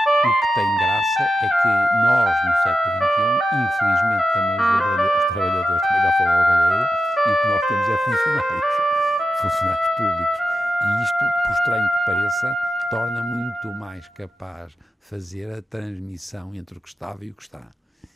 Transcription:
0.06 D5
0.25 C6
0.42 A#5
0.78 A5
1.16 G5
1.51 F5
2.26 G5
2.47 F5
2.66 E5
3.01 D5
3.41 G5
3.79 F5
4.19 E5
4.58 A#3
4.80 C5
4.98 D5
5.40 E5
5.62 F5
5.83 G5
6.25 F5
6.70 E5
7.16 D5
7.62 C5
8.12 A#4
8.39 C5
8.63 D5
9.19 E5
10.39 F5

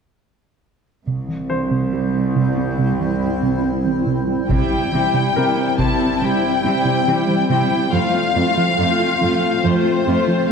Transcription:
1.07 C2 C3 G3 C4 E4 C5
1.29 E3
1.50 E3 C5
1.71 C3
1.93 G3
2.36 C3
2.57 C4
2.79 C3
3.00 E3
3.43 C3
3.64 C4
3.85 E3
4.07 C3
4.28 G3
4.49 C3 G3 C4 E4 C5 G5, taiko
4.71 G3
4.92 C3 E3 G3 E4
5.14 C3
5.36 C3 G3 E4 A#4
5.57 C4
5.78 C3 G3 E4 A5, taiko
6.21 C3 G3 E4 G5
6.43 C4
6.64 C3 G3 C4 E4
6.85 C3
7.07 C3 E3 G3 E4
7.28 E3
7.49 C3 G3 E4 G5
7.71 G3
7.92 F2 F3 A3 C4 F4 C5 F5
8.14 C4
8.34 F2 A3 F4
8.57 F3
8.78 F2 A3 F4
9.00 F4
9.21 F2 F3 A3 F4
9.63 F2 F3 A3 F4 C5
9.85 F4
10.06 F2 A3 F4
10.28 F3

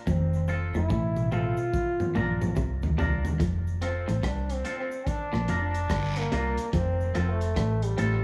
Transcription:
0.07 F1 F2 C4, kick, high tom, cabasa
0.33 cabasa
0.48 C4 F4 A4, cabasa
0.74 F1 F2 E4, cabasa
0.90 A1 A2, kick, mid tom, cabasa
1.16 mid tom, cabasa
1.32 C4 F4 A4, mid tom, cabasa
1.57 cabasa
1.73 kick, cabasa
2.00 mid tom, cabasa
2.15 A#1 A#2 D4 F4 A#4, mid tom, cabasa
2.41 mid tom, cabasa
2.56 C2 C3, kick, cabasa
2.82 floor tom, cabasa
2.98 C2 C3 D4 F4 A#4, floor tom, cabasa
3.25 floor tom, cabasa
3.40 F1 F2, kick, closed hi-hat, cabasa
3.67 cabasa
3.81 C4 F4 A4, closed hi-hat, cabasa
4.08 A1 A2, closed hi-hat, cabasa
4.23 C2 C3 D4, kick, cross-stick, closed hi-hat, cabasa
4.50 C4, closed hi-hat, cabasa
4.65 C4 F4 A4, closed hi-hat, cabasa
4.80 C4
4.91 cabasa
5.07 D4, kick, closed hi-hat, cabasa
5.33 A#1 A#2, cross-stick, cabasa
5.48 F1 F2 D4 F4 A#4, closed hi-hat, cabasa
5.62 D4
5.74 closed hi-hat, cabasa
5.90 G1 G2, kick, cross-stick, closed hi-hat, cabasa, long guiro
6.16 A#3, muted clean electric guitar stroke, closed hi-hat, cabasa
6.32 C2 C3 D4 F4 A#4, closed hi-hat, cabasa
6.57 closed hi-hat, cabasa
6.73 F1 F2 C4, kick, closed hi-hat, cabasa
7.00 cabasa
7.14 F1 F2 C4 F4 A4, closed hi-hat, cabasa
7.29 A3
7.41 closed hi-hat, cabasa
7.56 A1 A2, kick, cross-stick, closed hi-hat, cabasa
7.82 G3, closed hi-hat, cabasa
7.98 A1 A2 C4 F4 A4, closed hi-hat, cabasa

